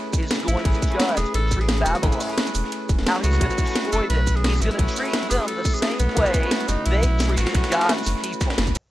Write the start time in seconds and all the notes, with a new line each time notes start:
Already playing: A3 C#4 E4 G#4 B4
0.13 kick, closed hi-hat, ride, shaker
0.23 ride
0.31 snare, closed hi-hat, ride
0.40 snare, closed hi-hat
0.48 A1 E4, closed hi-hat, ride, shaker
0.57 snare
0.64 A1 A3 C#4 E4 G#4 B4, kick, closed hi-hat, ride
0.74 snare, shaker
0.82 kick, closed hi-hat, ride, shaker
0.88 A3 C#4 E4, closed hi-hat
0.93 G#4 B4
0.99 snare, closed hi-hat, ride
1.09 snare, closed hi-hat
1.17 E1 G#4, snare, closed hi-hat, ride, shaker
1.34 A1 A4, closed hi-hat, ride
1.51 kick, closed hi-hat, ride, shaker
1.61 G#4, ride
1.69 snare, closed hi-hat, ride
1.78 closed hi-hat
1.86 E1 F#4, snare, closed hi-hat, ride, shaker
1.95 snare
2.02 A1 A3 C#4 E4 G#4 B4, kick, closed hi-hat, ride
2.12 closed hi-hat, ride, shaker
2.20 closed hi-hat, open hi-hat, shaker
2.27 A3 C#4 E4, closed hi-hat
2.31 G#4 B4
2.38 snare, closed hi-hat, ride
2.47 snare, closed hi-hat, shaker
2.55 E1, open hi-hat, ride, shaker
2.64 snare
2.72 closed hi-hat, ride
2.89 E1, kick, closed hi-hat, ride, shaker
2.99 E1, snare, ride
3.07 snare, closed hi-hat, ride
3.16 snare, closed hi-hat
3.23 C#2 A3 C#4 E4 F#4 G#4 B4, closed hi-hat, ride, shaker
3.33 snare
3.40 B1 A3 C#4 E4 F#4 B4, kick, closed hi-hat, ride
3.50 snare, shaker
3.58 kick, closed hi-hat, ride, shaker
3.65 A3 C#4 E4, closed hi-hat
3.69 F#4 B4
3.75 snare, closed hi-hat, ride
3.85 snare, closed hi-hat
3.92 F#1 A4, snare, closed hi-hat, ride, shaker
4.10 B1 B4, closed hi-hat, ride
4.27 kick, closed hi-hat, ride, shaker
4.36 G#4, ride
4.44 snare, closed hi-hat, ride
4.54 closed hi-hat
4.61 A1 E4, snare, closed hi-hat, ride, shaker
4.71 snare
4.77 B1 A3 C#4 E4 F#4 B4, kick, closed hi-hat, ride
4.88 ride, shaker
4.96 closed hi-hat, open hi-hat, shaker
5.02 A3 C#4 E4, closed hi-hat
5.07 F#4 B4
5.13 snare, closed hi-hat, ride
5.23 snare, closed hi-hat
5.30 F#1 G#4, open hi-hat, ride, shaker
5.40 snare
5.47 A4, closed hi-hat, ride
5.65 kick, closed hi-hat, ride, shaker
5.74 G#4, ride
5.82 snare, closed hi-hat, ride
5.91 snare, closed hi-hat
5.99 B1 B3, closed hi-hat, ride, shaker
6.09 snare
6.15 B1 A3 C#4 E4 F#4 B4, kick, closed hi-hat, ride
6.26 snare, shaker
6.34 kick, closed hi-hat, ride, shaker
6.40 A3 C#4 E4, closed hi-hat
6.45 F#4 B4
6.51 snare, closed hi-hat, ride
6.60 snare, closed hi-hat
6.68 F#1 D#4, snare, closed hi-hat, ride, shaker
6.85 B1 E4, closed hi-hat, ride
7.03 kick, closed hi-hat, ride, shaker
7.20 snare, closed hi-hat, ride
7.29 closed hi-hat
7.37 A1 F#4, snare, closed hi-hat, ride, shaker
7.46 snare, ride
7.53 B1 A3 C#4 E4 F#4 B4, kick, snare, closed hi-hat, ride
7.64 snare, closed hi-hat, ride, shaker
7.72 snare, closed hi-hat, ride, shaker
7.78 A3 C#4 E4, snare, closed hi-hat, ride
7.83 F#4 B4
7.89 snare, closed hi-hat, ride
7.98 snare, closed hi-hat, shaker
8.06 F#1, snare, open hi-hat, ride, shaker
8.16 snare
8.24 closed hi-hat, ride
8.33 shaker
8.41 kick, snare, closed hi-hat, ride, shaker
8.50 snare, ride
8.58 F#1, snare, closed hi-hat, ride
8.67 kick, snare, closed hi-hat, shaker